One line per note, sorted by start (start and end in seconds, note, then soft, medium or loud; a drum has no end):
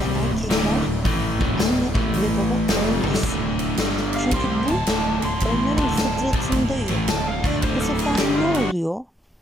0.00 0.28 C2 loud
0.00 0.30 C3 medium
0.00 0.30 G3 loud
0.00 0.31 C4 loud
0.31 0.49 D1 medium
0.31 0.47 D2 medium
0.31 0.47 A2 medium
0.49 0.83 D1 medium
0.49 0.84 D2 medium
0.49 0.84 A2 medium
0.49 0.85 D3 loud
0.49 snare loud
0.49 open hi-hat medium
0.85 1.04 D1 medium
0.85 1.01 D2 medium
0.85 1.01 A2 medium
1.04 1.38 A1 medium
1.04 1.39 A2 medium
1.04 1.40 E3 medium
1.04 1.40 A3 medium
1.04 kick loud
1.04 open hi-hat medium
1.40 1.59 D1 medium
1.40 1.58 D2 loud
1.40 1.58 A2 loud
1.40 1.60 D3 loud
1.40 kick loud
1.59 1.93 D1 medium
1.59 1.88 D2 medium
1.59 1.88 A2 medium
1.59 snare loud
1.59 open hi-hat medium
1.94 2.65 A1 medium
1.94 2.68 A2 medium
1.94 2.69 E3 medium
1.94 2.69 A3 loud
1.94 kick loud
2.13 open hi-hat medium
2.68 3.02 F1 medium
2.68 3.04 F2 medium
2.68 3.04 C3 loud
2.68 3.05 F3 medium
2.68 snare loud
2.68 open hi-hat medium
3.04 3.22 G1 loud
3.04 3.23 G2 medium
3.04 3.24 D3 loud
3.04 3.24 G3 loud
3.04 high tom medium
3.14 snare medium
3.23 3.75 D1 medium
3.23 3.79 D2 medium
3.23 3.79 A2 medium
3.23 3.79 D3 medium
3.23 kick loud
3.23 ride medium
3.59 ride medium
3.77 4.30 G1 medium
3.77 4.34 G2 medium
3.77 4.34 D3 medium
3.77 4.34 G3 medium
3.77 snare loud
3.77 ride medium
3.97 snare soft
4.13 4.34 F5 medium
4.13 ride medium
4.31 4.66 C2 medium
4.31 4.69 C3 medium
4.31 4.70 C6 medium
4.31 kick loud
4.31 ride medium
4.35 4.69 G3 loud
4.35 4.70 C4 loud
4.68 4.87 D1 medium
4.68 4.85 D2 medium
4.68 4.86 A2 medium
4.68 5.24 A5 medium
4.68 ride medium
4.87 5.21 D1 medium
4.87 5.24 D2 medium
4.87 5.24 A2 medium
4.87 5.24 D3 medium
4.87 snare loud
4.87 ride medium
5.22 5.41 D1 medium
5.22 5.40 D2 medium
5.22 5.40 A2 medium
5.22 5.79 C6 medium
5.22 ride medium
5.40 5.76 A1 medium
5.40 5.78 A2 medium
5.40 kick loud
5.40 ride medium
5.45 5.78 E3 medium
5.45 5.79 A3 medium
5.77 5.96 D1 medium
5.77 5.98 D2 medium
5.77 5.98 A2 medium
5.77 5.99 D3 loud
5.77 6.33 A5 medium
5.77 kick loud
5.77 ride medium
5.97 6.32 D1 medium
5.97 6.28 D2 medium
5.97 6.28 A2 medium
5.97 snare loud
5.97 ride medium
6.33 6.51 C2 medium
6.33 6.53 C3 medium
6.33 6.54 G3 medium
6.33 6.54 C4 medium
6.33 kick loud
6.33 ride medium
6.52 6.86 D1 medium
6.52 6.82 D2 medium
6.52 6.83 A2 medium
6.52 kick medium
6.52 ride medium
6.88 7.07 A1 medium
6.88 7.08 A2 medium
6.88 7.09 E3 medium
6.88 7.09 A3 medium
6.88 ride medium
7.08 7.41 D1 medium
7.08 7.38 D2 medium
7.08 7.38 A2 medium
7.08 7.27 A5 loud
7.08 snare loud
7.08 ride medium
7.28 7.45 F5 medium
7.44 7.62 D2 medium
7.44 7.63 D3 medium
7.44 7.63 A3 loud
7.44 7.63 D4 loud
7.44 7.62 D5 medium
7.44 kick loud
7.44 ride medium
7.62 8.14 D1 medium
7.62 8.18 D2 medium
7.62 8.18 A2 medium
7.62 8.18 D3 medium
7.62 7.81 C5 medium
7.62 kick medium
7.62 ride medium
7.80 7.99 A4 medium
7.99 ride medium
8.03 8.18 G#4 medium
8.17 8.69 G1 medium
8.17 8.72 G2 medium
8.17 8.72 D3 loud
8.17 8.72 G3 loud
8.17 8.36 G4 medium
8.17 snare loud
8.17 ride loud
8.38 8.55 F4 medium
8.55 8.72 F#4 loud
8.55 ride medium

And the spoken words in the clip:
ve erkekler anne ve baba olmasın. Çünkü bu onların fıtratında yok. Bu sefer ne oluyor?